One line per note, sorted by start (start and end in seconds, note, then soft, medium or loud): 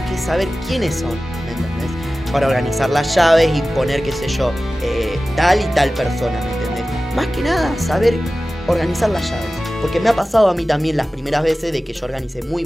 0.00 0.60 B1 loud
0.00 0.70 F#3 medium
0.00 0.48 B3 soft
0.00 0.46 D#4 medium
0.00 0.46 D#4 soft
0.00 0.26 F#4 medium
0.00 0.45 F#4 soft
0.00 2.45 B4 medium
0.00 0.68 F#5 medium
0.00 1.11 F#5 loud
0.00 0.68 D#6 medium
0.24 0.69 B3 medium
0.46 0.69 B3 medium
0.46 0.69 D#4 medium
0.46 0.69 F#4 medium
0.69 1.14 E2 medium
0.69 1.49 E2 medium
0.69 1.15 B2 medium
0.69 1.13 E3 medium
0.69 1.13 G#3 medium
0.69 1.14 B3 medium
0.69 1.15 G#4 medium
0.69 2.47 G#5 medium
0.69 4.24 E6 medium
0.91 2.04 G#4 medium
1.13 1.37 E3 medium
1.13 1.37 G#3 medium
1.13 1.36 B3 medium
1.13 1.35 G#4 medium
1.36 1.58 E3 medium
1.36 1.58 G#3 medium
1.36 1.59 B3 medium
1.36 1.59 G#4 medium
1.59 2.00 E2 loud
1.59 1.82 E3 medium
1.59 1.82 G#3 medium
1.59 1.80 B3 medium
1.59 1.79 G#4 medium
1.80 2.27 E3 soft
1.80 2.27 G#3 medium
1.80 2.26 B3 medium
1.80 2.25 G#4 medium
2.04 2.24 C#2 medium
2.04 2.49 G#3 medium
2.25 2.46 B1 medium
2.25 2.48 E3 soft
2.25 2.49 G#3 medium
2.25 2.49 B3 medium
2.25 2.49 G#4 medium
2.46 3.28 A1 medium
2.46 2.93 A2 medium
2.46 2.93 E3 medium
2.46 2.93 A3 medium
2.46 4.25 C#5 medium
2.46 2.49 F5 medium
2.46 4.25 A5 medium
2.50 2.94 C#4 medium
2.50 2.94 A4 medium
2.50 2.64 F#5 loud
2.65 2.79 E5 medium
2.71 3.82 A4 medium
2.81 2.94 B4 medium
2.91 3.16 E3 medium
2.91 3.16 A3 medium
2.91 2.93 F5 medium
2.95 3.16 C#4 medium
2.95 3.14 A4 medium
2.95 3.09 F#5 loud
3.10 3.23 E5 medium
3.15 3.60 E3 medium
3.15 3.37 A3 soft
3.15 3.38 C#4 medium
3.15 3.38 A4 medium
3.25 3.38 B4 medium
3.35 4.17 A1 medium
3.35 3.59 E3 medium
3.35 3.60 A3 medium
3.35 3.37 F5 medium
3.39 3.59 C#4 medium
3.39 3.58 A4 medium
3.39 3.53 F#5 loud
3.55 3.68 E5 medium
3.59 4.27 E3 medium
3.59 4.05 A3 soft
3.59 4.05 C#4 soft
3.59 4.04 A4 soft
3.69 3.83 B4 medium
3.84 4.27 A3 medium
3.84 5.12 A4 medium
4.05 4.27 A3 soft
4.05 4.27 C#4 medium
4.05 4.27 A4 medium
4.27 5.06 C2 loud
4.27 4.71 C3 medium
4.27 4.69 G3 medium
4.27 4.70 C4 medium
4.27 4.71 D4 medium
4.27 4.72 G4 medium
4.27 6.03 C5 medium
4.27 6.03 G5 medium
4.27 6.03 D6 medium
4.49 5.60 G4 medium
4.70 4.93 G3 medium
4.70 4.93 C4 medium
4.70 4.92 D4 medium
4.70 4.91 G4 medium
4.92 5.36 G3 medium
4.92 5.14 C4 medium
4.92 5.15 D4 medium
4.92 5.15 G4 medium
5.14 5.94 C2 loud
5.14 5.37 G3 medium
5.14 5.37 C4 medium
5.14 5.37 D4 medium
5.14 5.36 G4 medium
5.35 6.04 G3 medium
5.35 5.82 D4 soft
5.35 5.81 G4 soft
5.35 5.37 F5 medium
5.39 5.83 C4 soft
5.39 5.60 F#5 loud
5.60 6.04 C4 medium
5.60 5.82 E5 loud
5.82 6.03 C4 soft
5.82 6.04 D4 soft
5.82 6.04 G4 medium
5.82 6.04 B4 medium
6.01 6.83 B1 loud
6.01 6.48 B2 medium
6.01 6.47 F#3 medium
6.01 6.49 B3 medium
6.01 7.78 B4 medium
6.01 6.04 F5 medium
6.01 7.79 F#5 medium
6.01 7.79 D#6 medium
6.05 6.49 D#4 medium
6.05 6.49 F#4 medium
6.05 6.26 F#5 loud
6.26 7.37 F#4 medium
6.26 6.48 F#5 medium
6.48 6.70 F#3 medium
6.48 6.71 B3 medium
6.48 6.70 D#4 medium
6.48 6.69 F#4 medium
6.48 6.71 B4 loud
6.67 7.12 F#3 medium
6.67 6.93 D#4 medium
6.67 6.92 F#4 medium
6.67 6.70 F5 medium
6.72 6.92 B3 soft
6.72 6.92 F#5 loud
6.92 7.71 B1 loud
6.92 7.14 F#3 medium
6.92 7.15 B3 medium
6.92 7.14 D#4 medium
6.92 7.13 F#4 medium
6.92 7.15 F#5 loud
7.13 7.80 F#3 medium
7.13 7.59 B3 soft
7.13 7.58 D#4 soft
7.13 7.57 F#4 soft
7.13 7.37 B4 medium
7.36 7.80 B3 medium
7.36 8.67 B4 loud
7.58 7.81 B3 soft
7.58 7.81 D#4 medium
7.58 7.80 F#4 medium
7.80 8.59 E2 loud
7.80 8.25 E2 medium
7.80 8.25 B2 medium
7.80 8.24 E3 medium
7.80 8.25 G#3 medium
7.80 8.26 B3 medium
7.80 8.26 G#4 medium
7.80 9.56 B4 medium
7.80 9.56 G#5 medium
7.80 9.56 E6 medium
8.02 9.13 E4 medium
8.25 8.47 E3 medium
8.25 8.48 G#3 medium
8.25 8.47 B3 medium
8.25 8.46 G#4 medium
8.47 8.68 E3 soft
8.47 8.69 G#3 medium
8.47 8.70 B3 medium
8.47 8.69 G#4 medium
8.69 9.48 E2 loud
8.69 8.91 E3 medium
8.69 8.91 G#3 medium
8.69 8.91 B3 medium
8.69 8.90 G#4 medium
8.91 9.36 E3 soft
8.91 9.36 G#3 medium
8.91 9.34 B3 medium
8.91 9.34 G#4 medium
9.13 9.58 G#3 medium
9.13 9.60 E5 loud
9.35 9.56 E3 soft
9.35 9.57 G#3 medium
9.35 9.57 B3 soft
9.35 9.58 G#4 medium
9.56 10.20 A1 medium
9.56 10.01 A2 medium
9.56 10.00 E3 medium
9.56 10.01 A3 medium
9.56 10.02 C#4 medium
9.56 10.02 A4 medium
9.56 10.20 C#5 medium
9.56 10.02 C#5 loud
9.56 10.20 A5 medium
9.56 10.20 E6 medium
9.80 10.20 E4 medium
10.01 10.20 E3 medium
10.01 10.20 A3 medium
10.01 10.20 C#4 medium
10.01 10.20 A4 medium
10.01 10.20 C#5 medium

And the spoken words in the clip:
que saber quiénes son, ¿me entendés? Para organizar las llaves y poner, qué sé yo, eh, tal y tal persona, ¿me entendés? Más que nada, saber organizar las llaves. Porque me ha pasado a mí también las primeras veces de que yo organicé muy